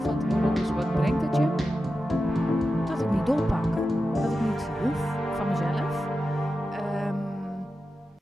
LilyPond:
<<
  \new Staff \with { instrumentName = "Synth pluck" } { \time 4/4 \key g \dorian \tempo 4 = 117 <a d' f'>8. <a d' g'>4. r16 <a d' f'>4~ <a d' f'>16 r16 | <a c' e'>8. <a c' e'>4.~ <a c' e'>16 r8. <a c' e'>8. | <bes d' g'>1~ | <bes d' g'>1 | }
  \new Staff \with { instrumentName = "Analog synth pad" } { \clef bass \time 4/4 \key g \dorian <d f a>1 | <c e a>1 | <d g bes>1~ | <d g bes>1 | }
  \new Staff \with { instrumentName = "FM bass" } { \clef bass \time 4/4 \key g \dorian d,16 r16 d,16 d,16 r16 d,16 r16 d16 d,16 r16 d16 r16 d,16 r16 g,,16 r16 | a,,16 r16 a,,16 a,,16 r16 a,,16 r16 a,16 a,,16 r16 a,16 r16 a,,16 r16 f,,16 r16 | g,,1~ | g,,1 | }
  \new DrumStaff \with { instrumentName = "Drums" } \drummode { \time 4/4 <hh bd>8 hh8 <hh bd sn>8 hh8 <hh bd>8 hh8 <hh bd sn>8 hh8 | <hh bd>8 hh8 <hh bd>8 hh8 <hh bd>8 hh8 <hh bd>8 hh8 | <cymc bd>4 r4 r4 r4 | r4 r4 r4 r4 | }
>>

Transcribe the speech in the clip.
van te worden. Dus wat brengt het je? dat ik niet doorpak. Dat ik niet hoef van mezelf. Ehm,